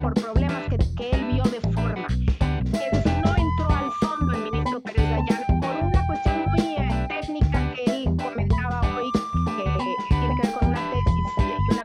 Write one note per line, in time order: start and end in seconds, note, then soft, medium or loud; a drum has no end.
0.03 0.11 B3 medium
0.03 muted clean electric guitar stroke medium
0.16 muted clean electric guitar stroke soft
0.16 snare loud
0.16 closed hi-hat medium
0.16 tambourine loud
0.36 0.46 E2 loud
0.36 0.43 G3 medium
0.36 muted clean electric guitar stroke medium
0.36 kick loud
0.36 closed hi-hat medium
0.48 0.59 E3 medium
0.48 0.66 D4 medium
0.48 0.66 G4 medium
0.48 0.66 B4 medium
0.48 0.66 E5 loud
0.48 snare soft
0.48 closed hi-hat medium
0.48 tambourine medium
0.68 0.81 F#1 loud
0.79 0.95 E1 loud
0.79 0.91 E3 medium
0.79 kick loud
0.79 closed hi-hat medium
0.79 tambourine soft
0.99 muted clean electric guitar stroke soft
0.99 snare soft
1.12 1.23 G3 medium
1.12 1.35 D4 medium
1.12 1.35 G4 medium
1.12 1.35 B4 loud
1.12 1.36 E5 medium
1.12 kick medium
1.12 closed hi-hat medium
1.12 tambourine soft
1.32 1.42 G1 medium
1.44 muted clean electric guitar stroke soft
1.44 muted fingered electric bass stroke soft
1.44 snare loud
1.44 closed hi-hat medium
1.44 tambourine medium
1.64 1.88 A1 loud
1.64 1.71 G3 medium
1.64 muted clean electric guitar stroke soft
1.76 1.88 A3 medium
1.76 1.90 D4 medium
1.76 1.90 G4 medium
1.76 1.91 B4 medium
1.76 1.91 E5 medium
1.76 closed hi-hat medium
1.76 tambourine medium
1.96 2.06 D4 medium
1.96 2.05 G4 medium
1.96 2.05 B4 medium
1.96 2.05 F#5 medium
2.09 2.24 B1 medium
2.09 closed hi-hat medium
2.09 tambourine soft
2.28 muted clean electric guitar stroke soft
2.28 kick loud
2.28 snare soft
2.41 2.56 D2 medium
2.41 2.52 B3 medium
2.41 2.58 D4 medium
2.41 2.58 G4 loud
2.41 2.58 B4 loud
2.41 2.59 F#5 loud
2.41 kick medium
2.41 closed hi-hat medium
2.41 tambourine medium
2.60 2.70 B1 medium
2.60 muted clean electric guitar stroke soft
2.73 3.03 E5 loud
2.73 muted clean electric guitar stroke soft
2.73 snare medium
2.73 tambourine loud
2.92 3.02 G1 loud
2.92 3.00 G3 medium
2.92 snare medium
3.05 3.20 E1 medium
3.05 3.19 D4 medium
3.05 3.19 G4 medium
3.05 3.19 B4 medium
3.05 3.19 E5 medium
3.05 3.39 G5 medium
3.05 muted clean electric guitar stroke soft
3.05 snare medium
3.05 tambourine medium
3.24 3.34 F#1 medium
3.24 3.32 G3 medium
3.24 muted clean electric guitar stroke soft
3.24 snare medium
3.37 3.77 E1 medium
3.37 3.49 A3 medium
3.37 3.67 B5 loud
3.37 kick loud
3.37 closed hi-hat medium
3.37 tambourine soft
3.58 snare soft
3.68 3.80 G3 medium
3.68 3.86 D4 medium
3.68 3.87 G4 medium
3.68 3.87 B4 medium
3.68 3.87 F#5 medium
3.68 4.61 D6 loud
3.68 kick medium
3.68 closed hi-hat medium
3.68 tambourine soft
3.88 muted clean electric guitar stroke medium
4.01 muted clean electric guitar stroke soft
4.01 muted fingered electric bass stroke soft
4.01 snare loud
4.01 closed hi-hat medium
4.01 tambourine medium
4.21 4.31 E2 loud
4.21 muted clean electric guitar stroke medium
4.33 4.44 A3 medium
4.33 4.47 D4 medium
4.33 4.47 G4 medium
4.33 4.48 B4 medium
4.33 4.48 E5 medium
4.33 closed hi-hat medium
4.33 tambourine medium
4.53 4.63 D2 medium
4.53 4.63 D4 medium
4.53 4.62 G4 medium
4.53 4.62 B4 medium
4.53 4.62 F#5 medium
4.65 4.76 B3 medium
4.65 4.72 B5 loud
4.65 closed hi-hat medium
4.65 tambourine soft
4.86 muted clean electric guitar stroke soft
4.86 snare soft
4.97 5.22 D2 medium
4.97 5.15 D4 loud
4.97 5.15 G4 medium
4.97 5.15 B4 medium
4.97 5.15 F#5 loud
4.97 5.32 A5 medium
4.97 kick medium
4.97 closed hi-hat medium
4.97 tambourine medium
5.17 5.24 B3 medium
5.29 5.61 G5 loud
5.29 muted clean electric guitar stroke soft
5.29 snare loud
5.29 closed hi-hat loud
5.29 tambourine loud
5.49 5.59 E2 loud
5.49 5.56 G3 medium
5.49 muted clean electric guitar stroke medium
5.49 kick loud
5.61 5.73 E3 medium
5.61 5.84 D4 medium
5.61 5.81 G4 medium
5.61 5.81 B4 medium
5.61 5.80 E5 medium
5.61 7.56 G5 loud
5.61 snare soft
5.61 closed hi-hat medium
5.61 tambourine medium
5.81 5.91 F#1 medium
5.81 muted clean electric guitar stroke medium
5.94 6.09 E1 loud
5.94 6.05 E3 medium
5.94 kick loud
5.94 closed hi-hat medium
5.94 tambourine soft
6.13 muted clean electric guitar stroke soft
6.13 snare soft
6.25 6.37 G3 medium
6.25 6.43 D4 medium
6.25 6.43 G4 medium
6.25 6.44 B4 medium
6.25 6.44 E5 medium
6.25 kick medium
6.25 closed hi-hat medium
6.25 tambourine soft
6.46 6.56 G1 medium
6.57 muted clean electric guitar stroke soft
6.57 muted fingered electric bass stroke soft
6.57 snare loud
6.57 closed hi-hat loud
6.57 tambourine medium
6.77 7.03 B1 medium
6.77 6.84 G3 medium
6.77 muted clean electric guitar stroke soft
6.90 7.01 A3 medium
6.90 7.04 D4 medium
6.90 7.04 G4 medium
6.90 7.04 B4 medium
6.90 7.04 E5 medium
6.90 closed hi-hat medium
6.90 tambourine medium
7.10 7.19 D4 medium
7.10 7.19 G4 medium
7.10 7.19 B4 medium
7.10 7.18 F#5 medium
7.22 muted fingered electric bass stroke soft
7.22 closed hi-hat medium
7.22 tambourine soft
7.41 7.66 D2 medium
7.41 muted clean electric guitar stroke medium
7.41 kick loud
7.41 snare soft
7.54 7.65 B3 medium
7.54 7.72 D4 medium
7.54 7.72 G4 medium
7.54 7.72 B4 medium
7.54 7.72 F#5 medium
7.54 kick medium
7.54 closed hi-hat medium
7.54 tambourine medium
7.75 muted clean electric guitar stroke soft
7.86 7.94 E5 loud
7.86 muted clean electric guitar stroke soft
7.86 snare loud
7.86 closed hi-hat medium
7.86 tambourine loud
8.06 8.15 E2 loud
8.06 8.13 G3 medium
8.19 8.32 D4 medium
8.19 8.32 G4 medium
8.19 8.32 B4 medium
8.19 8.32 E5 medium
8.19 8.27 G5 medium
8.19 muted clean electric guitar stroke medium
8.19 closed hi-hat medium
8.19 tambourine medium
8.38 8.50 F#1 medium
8.38 8.45 G3 medium
8.38 muted clean electric guitar stroke soft
8.50 8.90 E1 loud
8.50 8.62 A3 medium
8.50 8.59 B5 medium
8.50 kick loud
8.50 closed hi-hat medium
8.50 tambourine soft
8.70 snare soft
8.82 8.94 G3 medium
8.82 8.99 D4 medium
8.82 9.00 G4 medium
8.82 9.00 B4 medium
8.82 9.00 F#5 medium
8.82 9.81 D6 loud
8.82 kick medium
8.82 closed hi-hat medium
8.82 tambourine soft
9.02 muted clean electric guitar stroke soft
9.14 muted clean electric guitar stroke soft
9.14 muted fingered electric bass stroke soft
9.14 snare loud
9.14 closed hi-hat medium
9.14 tambourine loud
9.33 9.44 E2 medium
9.33 muted clean electric guitar stroke soft
9.46 9.58 A3 medium
9.46 9.60 D4 medium
9.46 9.60 G4 medium
9.46 9.60 B4 medium
9.46 9.60 E5 medium
9.46 closed hi-hat medium
9.46 tambourine medium
9.66 9.76 D2 medium
9.66 9.75 D4 medium
9.66 9.75 G4 medium
9.66 9.75 B4 medium
9.66 9.75 F#5 medium
9.79 9.90 B3 medium
9.79 10.11 B5 loud
9.79 closed hi-hat medium
9.98 muted clean electric guitar stroke medium
9.98 snare soft
10.11 10.35 D2 medium
10.11 10.28 D4 medium
10.11 10.28 G4 medium
10.11 10.28 B4 medium
10.11 10.28 F#5 medium
10.11 10.45 B5 medium
10.11 kick medium
10.11 closed hi-hat medium
10.11 tambourine medium
10.29 10.37 B3 medium
10.43 10.78 G5 loud
10.43 muted clean electric guitar stroke soft
10.43 snare loud
10.43 closed hi-hat medium
10.43 tambourine loud
10.62 10.72 E2 loud
10.62 10.69 G3 medium
10.62 muted clean electric guitar stroke medium
10.62 kick medium
10.62 closed hi-hat medium
10.74 10.85 E3 medium
10.74 10.92 D4 medium
10.74 10.92 G4 medium
10.74 10.92 B4 loud
10.74 10.92 E5 loud
10.74 11.81 B5 medium
10.74 snare soft
10.74 closed hi-hat medium
10.74 tambourine medium
10.95 11.04 F#1 medium
11.06 11.22 E1 loud
11.06 11.17 E3 medium
11.06 kick loud
11.06 closed hi-hat medium
11.06 tambourine soft
11.25 muted clean electric guitar stroke soft
11.25 snare soft
11.37 11.49 G3 medium
11.37 11.56 D4 medium
11.37 11.56 G4 medium
11.37 11.56 B4 medium
11.37 11.57 E5 medium
11.37 kick medium
11.37 closed hi-hat medium
11.37 tambourine soft
11.59 11.68 G1 medium
11.70 muted clean electric guitar stroke soft
11.70 snare loud
11.70 closed hi-hat loud
11.70 tambourine medium